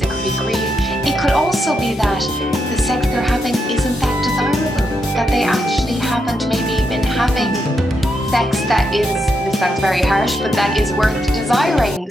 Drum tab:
CC |x---------------|----------------|----------------|----------------|
HH |--x-xxx-x-x-x-o-|x-x-xxx-x-xxx-o-|x-x-xxx-x-xxx-o-|x-x-xxx-x-x-----|
TB |----x-------x---|----x-------x---|----x-------x---|----x-----------|
SD |----o-------o---|----o-------o---|----o-------o---|----o-------o---|
T1 |----------------|----------------|----------------|-------------o--|
T2 |----------------|----------------|----------------|--------------o-|
FT |----------------|----------------|----------------|---------------o|
BD |o-----o---o-----|o-----o-o-o---o-|o-----o---o---o-|------o-o-o-----|

CC |----------------|----------------|
HH |x-x-x-x-x-x-x-o-|x-x-x-x-x-x-x-o-|
TB |----x-------x---|----x-------x---|
SD |----o-------o---|----o-------o---|
T1 |----------------|----------------|
T2 |----------------|----------------|
FT |----------------|----------------|
BD |o-----o---o-----|o-----o-o-o---o-|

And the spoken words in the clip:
It could be grief. It could also be that the sex they're having isn't that desirable, that they mm. actually haven't maybe been having mm. sex that is, this sounds very harsh, but that is worth desiring.